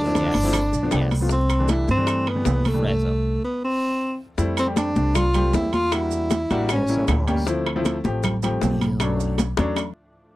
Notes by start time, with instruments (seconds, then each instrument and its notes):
Already playing: upright bass D2, tenor saxophone D4
0.06 grand piano F3 A3 C4 E4
0.15 high bongo, high conga, high timbale, low timbale, maracas
0.34 upright bass G1, high bongo, high conga, high timbale, maracas
0.44 grand piano F3 A3 C4 E4
0.53 high bongo, high conga, high timbale, claves, maracas
0.72 upright bass B1, grand piano D5, high bongo, high conga, maracas
0.83 grand piano F3 A3 B3 D4
0.91 upright bass C2, grand piano G5, high bongo, low bongo, high conga, high timbale, low timbale, claves, maracas
1.11 high conga, high timbale, maracas
1.21 grand piano F3 A3 B3 F4
1.29 tenor saxophone C4, high bongo, high conga, maracas
1.49 high bongo, high conga, high timbale, claves, maracas
1.59 grand piano E3 G3 A3 D4
1.68 tenor saxophone E4, high bongo, high conga, high timbale, low timbale, maracas
1.88 upright bass G2, tenor saxophone C4, high bongo, high conga, maracas
1.97 grand piano E3 G3 A3 D4
2.07 high bongo, high conga, high timbale, claves, maracas
2.27 tenor saxophone B3, high bongo, high conga, high timbale
2.35 grand piano E3 G3 A3 B3
2.45 upright bass C2, high bongo, low bongo, high conga, low timbale, maracas
2.65 tenor saxophone A3, high conga, high timbale, maracas
2.74 grand piano E3 G3 A3 D4
2.87 tenor saxophone A3
3.44 tenor saxophone B3
3.64 tenor saxophone C4
4.38 upright bass F2, grand piano G3 A3 C4 E4, high bongo, high conga, maracas
4.57 tenor saxophone C4, high bongo, high conga, high timbale, claves, maracas
4.67 grand piano G3 A3 C4 G4
4.76 tenor saxophone D4, high bongo, high conga, high timbale, low timbale, maracas
4.95 upright bass C2, grand piano G3 A3 C4 D4, high bongo, high conga, maracas
5.15 tenor saxophone F4, high bongo, high conga, low conga, high timbale, claves, maracas
5.34 grand piano G3 A3 C4 G4, high bongo, high conga, low conga, high timbale, maracas
5.53 upright bass E2, tenor saxophone E4, high bongo, low bongo, high conga, low timbale, maracas
5.73 tenor saxophone F4, high conga, high timbale, maracas
5.92 grand piano G3 A#3 D4 F#4, tenor saxophone E4, high bongo, high conga, high timbale, claves, maracas
6.11 high bongo, high conga, maracas
6.30 high bongo, high conga, high timbale, low timbale, maracas
6.50 upright bass A1, grand piano G3 A#3 D4 F#4, high bongo, high conga, high timbale, maracas
6.69 tenor saxophone C#4, high bongo, high conga, high timbale, claves, maracas
6.88 grand piano G3 A#3 C#4 E4, high bongo, high conga, maracas
7.08 upright bass D2, high bongo, low bongo, high conga, high timbale, low timbale, claves, maracas
7.27 grand piano G3 A#3 C#4 G4, high conga, high timbale, maracas
7.46 grand piano F3 A3 C4 E4, high bongo, maracas
7.66 high bongo, high conga, high timbale, claves
7.76 grand piano F3 A3 C4 E4
7.85 high bongo, high conga, high timbale, low timbale, maracas
8.04 upright bass A1, grand piano F3 A3 C4 G4, high bongo, high conga, maracas
8.23 high bongo, high conga, low conga, high timbale, claves, maracas
8.43 grand piano F3 A3 C4 G4, high bongo, high conga, low conga, high timbale, maracas
8.61 upright bass B1, high bongo, low bongo, high conga, low timbale, maracas
8.81 high conga, high timbale, maracas
9.00 grand piano F#3 A3 C#4 D4, high bongo, high conga, high timbale, claves, maracas
9.19 high bongo, high conga, maracas
9.38 high bongo, high conga, high timbale, low timbale, maracas
9.57 upright bass E2, grand piano F#3 A3 C#4 D4, high bongo, high conga, high timbale, maracas
9.76 high bongo, high conga, high timbale, claves, maracas